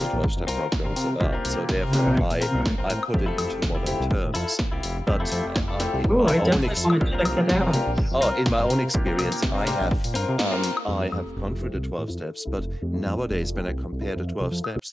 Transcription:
Already playing: clean electric guitar C4 F4 A#4
0.00 grand piano A#3 D4 F4 G4, open hi-hat
0.13 analog synth bass A#1
0.24 kick
0.37 analog synth bass F2
0.47 analog synth bass C2, clean electric guitar C4 F4 A#4, open hi-hat
0.72 kick, snare
0.84 analog synth bass G2, clean electric guitar C4 F4 A#4
0.96 analog synth bass C3, open hi-hat
1.20 analog synth bass C2, grand piano A#3 D4 F4 G4, kick
1.33 clean electric guitar C4 F4 A#4
1.45 analog synth bass C2, open hi-hat
1.58 analog synth bass C3
1.69 analog synth bass C3, kick, snare
1.81 clean electric guitar C4 F4 A#4
1.93 grand piano A#3 D4 F4 G4, snare, open hi-hat
2.06 analog synth bass A#1
2.17 kick
2.30 analog synth bass A#2, open hi-hat
2.41 clean electric guitar C4 F4 A#4, open hi-hat
2.54 analog synth bass C2
2.66 kick, snare
2.78 analog synth bass A#1, clean electric guitar C4 F4 A#4
2.90 analog synth bass A2, open hi-hat
3.03 high woodblock
3.14 analog synth bass F2, grand piano A3 C4 G4 E5, kick
3.26 clean electric guitar E4 F4 A4
3.38 analog synth bass F2, open hi-hat, high woodblock
3.51 analog synth bass F1
3.62 analog synth bass F1, kick, snare
3.75 clean electric guitar E4 F4 G4
3.86 grand piano A3 C4 E4 G4, open hi-hat
4.00 analog synth bass C2
4.11 kick
4.24 analog synth bass A2
4.34 analog synth bass F2, clean electric guitar E4 F4 A4, open hi-hat
4.59 kick, snare
4.72 analog synth bass C2, clean electric guitar E4 F4 G4
4.83 analog synth bass F1, open hi-hat
5.07 analog synth bass F2, grand piano A3 C4 G4 E5, kick
5.20 clean electric guitar E4 F4 A4
5.32 analog synth bass F2, open hi-hat
5.45 analog synth bass F1
5.56 analog synth bass F1, kick, snare
5.68 clean electric guitar E4 F4 A4
5.79 grand piano A3 C4 E4 G4, snare, open hi-hat
5.93 analog synth bass C2
6.04 kick
6.18 analog synth bass C2
6.27 clean electric guitar E4 F4 A4, open hi-hat
6.42 analog synth bass F2
6.52 kick, snare
6.64 analog synth bass C2, clean electric guitar E4 F4 A4
6.77 analog synth bass F2, open hi-hat
6.90 high woodblock
7.00 analog synth bass C2, grand piano A#3 D4 F4 G4, kick
7.13 clean electric guitar C4 F4 A#4
7.25 analog synth bass C2, open hi-hat, high woodblock
7.38 analog synth bass C3
7.49 analog synth bass C3, kick, snare
7.62 clean electric guitar C4 F4 A#4
7.73 grand piano A#3 D4 F4 G4, open hi-hat
7.87 analog synth bass A#1
7.98 kick
8.11 analog synth bass F2
8.21 analog synth bass C2, clean electric guitar C4 F4 A#4, open hi-hat
8.46 kick, snare
8.58 analog synth bass G2, clean electric guitar C4 F4 A#4
8.70 analog synth bass C3, open hi-hat
8.94 analog synth bass C2, grand piano A#3 D4 F4 G4, kick
9.06 clean electric guitar C4 F4 A#4
9.19 analog synth bass C2, open hi-hat, high woodblock
9.32 analog synth bass C3, open hi-hat
9.42 analog synth bass C3, kick, snare
9.55 clean electric guitar C4 F4 A#4
9.67 grand piano A#3 D4 F4 G4, snare, open hi-hat
9.80 analog synth bass A#1
9.91 kick
10.04 analog synth bass A#2, open hi-hat
10.14 analog synth bass G2, clean electric guitar C4 F4 A#4, open hi-hat
10.28 analog synth bass C3
10.39 snare
10.51 clean electric guitar C4 F4 A#4
10.64 open hi-hat
10.77 high woodblock
10.87 analog synth bass F2, grand piano A3 C4 G4 E5, string machine A4 E6, crash
10.99 clean electric guitar E4 F4 A4
11.12 analog synth bass F2, high woodblock
11.25 analog synth bass F1
11.36 analog synth bass F1
11.48 clean electric guitar E4 F4 G4
11.60 grand piano A3 C4 E4 G4
11.74 analog synth bass C2
11.83 trumpet section A4, muted clean electric guitar stroke
11.98 analog synth bass A2
12.08 analog synth bass F2, clean electric guitar E4 F4 A4
12.45 analog synth bass C2, clean electric guitar E4 F4 A4
12.58 analog synth bass F1
12.81 analog synth bass F2, grand piano A3 C4 G4 E5
12.94 clean electric guitar E4 F4 A4
13.05 analog synth bass F2, trumpet section D5
13.19 analog synth bass F1
13.30 analog synth bass F1
13.42 clean electric guitar E4 F4 A4
13.54 grand piano A3 C4 E4 G4
13.68 analog synth bass C2
13.77 muted clean electric guitar stroke
13.92 analog synth bass C2
14.01 clean electric guitar E4 F4 A4
14.16 analog synth bass F2
14.27 clean electric guitar E5
14.39 analog synth bass C2, clean electric guitar E4 F4 A4
14.51 analog synth bass F2
14.64 high woodblock
14.75 analog synth bass C2, grand piano A#3 D4 F4 G4, string machine A#4 C6

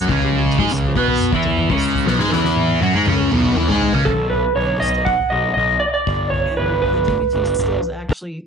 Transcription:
0.09 picked electric bass C#2, distorted electric guitar C#3 C#4, kick, floor tom
0.21 floor tom
0.46 floor tom
0.59 picked electric bass G#2, distorted electric guitar G#3 G#4, kick
0.71 picked electric bass C#2, distorted electric guitar C#3
0.83 floor tom
0.96 picked electric bass B2, distorted electric guitar B3 B4, kick
1.08 floor tom
1.20 mid tom
1.33 picked electric bass E2, distorted electric guitar E3 E4, kick
1.44 floor tom
1.57 mid tom
1.70 picked electric bass C#2, distorted electric guitar C#3 C#4, kick, floor tom
1.95 floor tom
2.07 picked electric bass B1, distorted electric guitar B2 B3, snare
2.19 picked electric bass G#2, distorted electric guitar G#3 G#4, snare
2.31 picked electric bass E2, distorted electric guitar E3 E4, snare
2.44 snare
2.56 high tom
2.68 high tom
2.81 picked electric bass F#2, distorted electric guitar F#3 F#4, high tom
2.93 picked electric bass G#2, distorted electric guitar G#3 G#4, mid tom
3.06 picked electric bass C#2, distorted electric guitar C#3 C#4, mid tom
3.19 mid tom
3.31 picked electric bass B1, distorted electric guitar B2 B3, mid tom
3.44 mid tom
3.56 picked electric bass E2, distorted electric guitar E3 E4, mid tom
3.68 picked electric bass G#2, distorted electric guitar G#3 G#4, floor tom
3.81 floor tom
3.93 picked electric bass C#2, distorted electric guitar C#3 C#4, floor tom
4.05 picked electric bass B1, electric slide guitar A4, kick, floor tom, crash
4.30 electric slide guitar B4, floor tom
4.56 picked electric bass B1, electric slide guitar C#5
4.80 electric slide guitar D#5, floor tom
5.05 electric slide guitar F#5, kick
5.19 floor tom
5.30 picked electric bass B1, electric slide guitar D#5
5.54 picked electric bass B1, electric slide guitar D#5, floor tom
5.80 electric slide guitar D5
5.88 electric slide guitar D#5
5.94 electric slide guitar D5
6.07 picked electric bass G1, kick, floor tom
6.30 electric slide guitar C#5, floor tom
6.57 picked electric bass G1, electric slide guitar B4
6.82 electric slide guitar B4, floor tom
7.08 kick
7.21 floor tom
7.34 picked electric bass G1
7.59 picked electric bass G1, floor tom
8.09 picked electric bass D#2, kick, floor tom

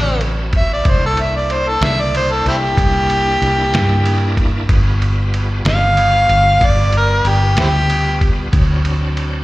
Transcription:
Already playing: fingered electric bass A1, tonewheel organ F#3 C4 E5, harmonica D4
0.21 ride
0.53 kick, ride
0.57 harmonica E5
0.73 harmonica D5
0.83 fingered electric bass C2, tonewheel organ A#3 D4 E4, kick, ride
0.90 harmonica C5
1.06 harmonica A4
1.17 harmonica E5, ride
1.36 harmonica D5
1.50 harmonica C5, ride
1.68 harmonica A4
1.81 fingered electric bass C2, harmonica E5, snare, ride
2.01 harmonica D5
2.15 harmonica C5, ride
2.32 harmonica A4
2.46 fingered electric bass C2, harmonica C4 E4 G4, ride
2.78 fingered electric bass C2, kick, ride
3.10 ride
3.42 fingered electric bass C2, ride
3.74 fingered electric bass G2, snare, ride
4.06 ride
4.37 kick, ride
4.69 fingered electric bass G1, tonewheel organ G3 B3 F4, kick, ride
5.02 ride
5.34 ride
5.65 fingered electric bass G1, harmonica F5, snare, ride
5.97 ride
6.29 fingered electric bass G1, ride
6.61 fingered electric bass G1, kick, ride
6.65 harmonica D5
6.93 ride
6.97 harmonica A#4
7.25 fingered electric bass G1, harmonica G4, ride
7.56 fingered electric bass D2, snare, ride
7.61 harmonica C4 E4 G4
7.90 ride
8.21 kick, ride
8.52 fingered electric bass D2, tonewheel organ F#3 C4 D4, kick, ride
8.85 ride
9.17 ride

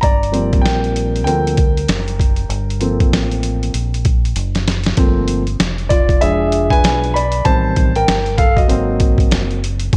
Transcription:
0.01 fingered electric bass G1, grand piano D5 A#5, kick, closed hi-hat
0.23 closed hi-hat
0.32 grand piano F3 G3 A#3 C4, closed hi-hat
0.53 kick, closed hi-hat
0.61 fingered electric bass A#1, grand piano A#4 G5
0.66 snare, closed hi-hat
0.84 closed hi-hat
0.96 closed hi-hat
1.16 closed hi-hat
1.24 fingered electric bass D2, grand piano F3 A#3 C4 A4 A#4 G5, closed hi-hat
1.47 closed hi-hat
1.57 kick, closed hi-hat
1.77 closed hi-hat
1.88 fingered electric bass F#1, snare, closed hi-hat
2.08 closed hi-hat
2.20 kick, closed hi-hat
2.36 closed hi-hat
2.49 fingered electric bass G1, closed hi-hat
2.70 closed hi-hat
2.80 grand piano F3 A#3 C4 A4, closed hi-hat
3.00 kick, closed hi-hat
3.12 fingered electric bass A1, snare, closed hi-hat
3.31 closed hi-hat
3.43 closed hi-hat
3.63 closed hi-hat
3.74 fingered electric bass A#1, closed hi-hat
3.94 closed hi-hat
4.05 kick, closed hi-hat
4.25 closed hi-hat
4.36 fingered electric bass F#1, closed hi-hat
4.55 snare, closed hi-hat
4.68 snare, closed hi-hat
4.84 snare, closed hi-hat
4.97 fingered electric bass G1, grand piano F3 A3 A#3 C4, kick, closed hi-hat
5.28 closed hi-hat
5.47 closed hi-hat
5.60 fingered electric bass F1, snare, closed hi-hat
5.78 closed hi-hat
5.89 grand piano F4 D5, kick, closed hi-hat
6.09 kick, closed hi-hat
6.21 fingered electric bass E1, grand piano F3 G#3 D4 G#4 E5, closed hi-hat
6.52 closed hi-hat
6.70 grand piano B4 G#5, kick, closed hi-hat
6.83 fingered electric bass B1, snare, closed hi-hat
7.04 closed hi-hat
7.14 grand piano D5 B5, closed hi-hat
7.32 closed hi-hat
7.44 fingered electric bass A1, grand piano D#3 G3 C4 C5 A5, kick, closed hi-hat
7.76 kick, closed hi-hat
7.95 grand piano A#4 G5, closed hi-hat
8.08 fingered electric bass G1, snare, closed hi-hat
8.26 closed hi-hat
8.38 grand piano A4 F5, kick, closed hi-hat
8.56 grand piano F#4 D#5, kick, closed hi-hat
8.68 fingered electric bass G#1, grand piano F#3 A#3 C4, closed hi-hat
9.00 kick, closed hi-hat
9.18 kick, closed hi-hat
9.31 fingered electric bass F#1, snare, closed hi-hat
9.51 closed hi-hat
9.64 closed hi-hat
9.80 closed hi-hat
9.93 fingered electric bass G1, kick, closed hi-hat

